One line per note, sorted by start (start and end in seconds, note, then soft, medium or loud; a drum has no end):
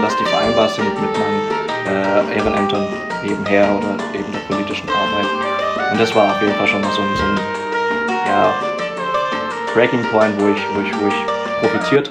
0.00 0.20 G1 medium
0.00 0.11 A#4 loud
0.00 0.24 D5 medium
0.07 0.25 C5 loud
0.07 high bongo medium
0.07 high conga medium
0.07 short guiro medium
0.07 maracas soft
0.25 0.75 D2 medium
0.25 0.60 G4 medium
0.25 0.75 D5 loud
0.25 high conga soft
0.25 low conga medium
0.25 short guiro medium
0.25 claves medium
0.25 maracas medium
0.43 high bongo medium
0.43 high conga soft
0.43 low conga medium
0.43 long guiro medium
0.43 maracas medium
0.61 0.78 D5 medium
0.61 high conga soft
0.61 maracas soft
0.79 1.62 D#2 medium
0.79 1.13 G4 medium
0.79 0.88 A#4 medium
0.79 high bongo medium
0.79 low bongo medium
0.79 high conga medium
0.79 short guiro medium
0.79 claves medium
0.79 maracas soft
0.96 1.64 A4 loud
0.96 high conga medium
0.96 short guiro medium
0.96 maracas medium
1.14 1.49 D#4 medium
1.14 high bongo medium
1.14 high conga soft
1.14 long guiro medium
1.14 maracas medium
1.33 high bongo soft
1.33 maracas soft
1.50 1.67 A#4 medium
1.50 high bongo medium
1.50 high conga loud
1.50 short guiro medium
1.50 claves medium
1.50 maracas soft
1.68 2.01 A#1 medium
1.68 2.03 D#4 medium
1.68 2.35 G4 medium
1.68 short guiro medium
1.68 maracas medium
1.85 high bongo medium
1.85 high conga soft
1.85 long guiro medium
1.85 maracas medium
2.03 2.20 A#1 medium
2.03 2.38 A#4 medium
2.03 high bongo soft
2.03 high conga soft
2.03 claves medium
2.03 maracas soft
2.20 3.04 C2 medium
2.20 high bongo medium
2.20 low bongo medium
2.20 high conga medium
2.20 short guiro medium
2.20 maracas soft
2.38 2.74 G4 medium
2.38 high bongo soft
2.38 high conga medium
2.38 short guiro medium
2.38 maracas medium
2.57 high bongo medium
2.57 high conga soft
2.57 long guiro medium
2.57 claves medium
2.57 maracas medium
2.74 3.09 D#5 medium
2.74 high conga soft
2.74 maracas soft
2.92 high bongo medium
2.92 high conga medium
2.92 short guiro medium
2.92 maracas soft
3.09 3.59 C2 loud
3.09 3.45 A#4 medium
3.09 high conga soft
3.09 low conga medium
3.09 short guiro medium
3.09 claves medium
3.09 maracas medium
3.28 high bongo medium
3.28 high conga soft
3.28 low conga medium
3.28 long guiro medium
3.28 maracas medium
3.46 3.63 D#5 medium
3.46 high conga soft
3.46 maracas soft
3.63 4.46 D2 medium
3.63 3.98 A#4 medium
3.63 high bongo medium
3.63 low bongo medium
3.63 high conga medium
3.63 short guiro medium
3.63 claves medium
3.63 maracas soft
3.80 high conga medium
3.80 short guiro medium
3.80 maracas medium
3.98 4.33 D4 medium
3.98 high bongo loud
3.98 high conga soft
3.98 long guiro medium
3.98 maracas medium
4.17 high bongo medium
4.17 maracas soft
4.33 4.51 A4 medium
4.33 high conga medium
4.33 short guiro medium
4.33 claves medium
4.33 maracas soft
4.51 4.85 F#2 loud
4.51 4.86 D4 medium
4.51 low bongo medium
4.51 short guiro medium
4.51 maracas medium
4.69 low bongo medium
4.69 high conga soft
4.69 long guiro medium
4.69 maracas medium
4.87 5.04 F#2 medium
4.87 5.22 A4 medium
4.87 5.45 C5 loud
4.87 low bongo medium
4.87 high conga soft
4.87 claves medium
4.87 maracas soft
5.04 5.89 G2 medium
5.04 high conga medium
5.04 short guiro medium
5.04 maracas soft
5.22 5.58 G4 medium
5.22 low bongo loud
5.22 high conga medium
5.22 short guiro medium
5.22 maracas medium
5.40 5.63 D5 loud
5.40 high bongo medium
5.40 high conga soft
5.40 long guiro medium
5.40 claves medium
5.40 maracas medium
5.58 5.93 D5 medium
5.58 5.80 D#5 medium
5.58 high conga soft
5.58 maracas soft
5.76 5.95 F#5 loud
5.76 high bongo medium
5.76 high conga medium
5.76 short guiro medium
5.76 maracas soft
5.93 6.44 G2 medium
5.93 6.29 A4 medium
5.93 6.45 G5 loud
5.93 high conga soft
5.93 low conga medium
5.93 short guiro medium
5.93 claves medium
5.93 maracas medium
6.12 high bongo medium
6.12 long guiro medium
6.12 maracas medium
6.29 6.47 D5 medium
6.29 high conga soft
6.29 maracas soft
6.47 7.31 C2 medium
6.47 6.82 A4 medium
6.47 6.86 D5 loud
6.47 high bongo medium
6.47 low bongo medium
6.47 high conga medium
6.47 short guiro medium
6.47 claves medium
6.47 maracas soft
6.64 high conga medium
6.64 short guiro medium
6.64 maracas medium
6.82 7.18 D#4 medium
6.82 7.39 C5 loud
6.82 high bongo medium
6.82 high conga soft
6.82 long guiro medium
6.82 maracas medium
7.00 high bongo soft
7.00 high conga soft
7.00 maracas soft
7.18 7.36 A#4 medium
7.18 high bongo medium
7.18 high conga medium
7.18 short guiro medium
7.18 claves medium
7.18 maracas soft
7.36 7.87 G2 loud
7.36 7.71 D#4 medium
7.36 7.73 A#4 loud
7.36 short guiro medium
7.36 maracas medium
7.54 high bongo medium
7.54 high conga soft
7.54 long guiro medium
7.54 maracas medium
7.72 8.07 A#4 medium
7.72 high bongo soft
7.72 high conga soft
7.72 claves medium
7.72 maracas soft
7.90 8.74 D2 medium
7.90 high bongo medium
7.90 low bongo medium
7.90 high conga medium
7.90 short guiro medium
7.90 maracas soft
8.08 8.43 F#4 medium
8.08 8.26 A#4 loud
8.08 high bongo soft
8.08 high conga medium
8.08 short guiro medium
8.08 maracas medium
8.26 8.60 C5 loud
8.26 high bongo medium
8.26 high conga soft
8.26 long guiro medium
8.26 claves medium
8.26 maracas medium
8.44 8.78 D5 medium
8.44 high conga soft
8.44 maracas soft
8.61 8.78 D5 medium
8.61 high bongo medium
8.61 high conga medium
8.61 short guiro medium
8.61 maracas soft
8.78 9.29 D2 loud
8.78 9.13 A4 medium
8.78 8.88 D5 loud
8.78 high conga soft
8.78 low conga medium
8.78 short guiro medium
8.78 claves medium
8.78 maracas medium
8.96 9.53 C5 loud
8.96 high bongo medium
8.96 high conga soft
8.96 low conga medium
8.96 long guiro medium
8.96 maracas medium
9.14 9.32 D5 medium
9.14 high conga soft
9.14 maracas soft
9.32 10.16 G1 medium
9.32 9.67 A4 medium
9.32 high bongo medium
9.32 low bongo medium
9.32 high conga medium
9.32 short guiro medium
9.32 claves medium
9.32 maracas soft
9.50 10.13 A#4 medium
9.50 high conga medium
9.50 short guiro medium
9.50 maracas medium
9.67 10.02 D4 medium
9.67 high bongo medium
9.67 high conga soft
9.67 long guiro medium
9.67 maracas medium
9.85 high bongo soft
9.85 high conga soft
9.85 maracas soft
10.03 10.21 A#4 medium
10.03 high bongo medium
10.03 high conga medium
10.03 short guiro medium
10.03 claves medium
10.03 maracas soft
10.21 10.71 G2 medium
10.21 10.56 D4 medium
10.21 short guiro medium
10.21 maracas medium
10.39 10.60 A4 medium
10.39 high bongo medium
10.39 high conga soft
10.39 long guiro medium
10.39 maracas medium
10.57 10.92 G4 medium
10.57 10.91 A#4 medium
10.57 high bongo soft
10.57 high conga soft
10.57 claves medium
10.57 maracas soft
10.74 11.57 G2 medium
10.74 high bongo medium
10.74 low bongo medium
10.74 high conga medium
10.74 short guiro medium
10.74 maracas soft
10.92 11.10 G4 medium
10.92 11.47 A#4 medium
10.92 high bongo soft
10.92 high conga medium
10.92 short guiro medium
10.92 maracas medium
11.10 cowbell loud
11.10 high conga soft
11.10 long guiro medium
11.10 claves medium
11.10 maracas loud
11.28 11.62 D5 medium
11.28 maracas soft
11.46 11.77 D5 loud
11.46 cowbell medium
11.46 high conga medium
11.46 short guiro medium
11.46 maracas soft
11.63 11.96 C2 medium
11.63 11.96 A#4 medium
11.63 high conga soft
11.63 low conga medium
11.63 short guiro medium
11.63 claves medium
11.63 maracas medium
11.75 11.82 F#5 medium
11.81 11.96 D#5 loud
11.81 cowbell loud
11.81 high conga soft
11.81 low conga medium
11.81 long guiro medium
11.81 maracas medium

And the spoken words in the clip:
dass die vereinbar sind mit meinen äh, Ehrenämtern nebenher oder eben der politischen Arbeit. Und das war auf jeden Fall schon mal so ein, so ein ja, Breaking Point, wo ich, wo ich, wo ich profitiert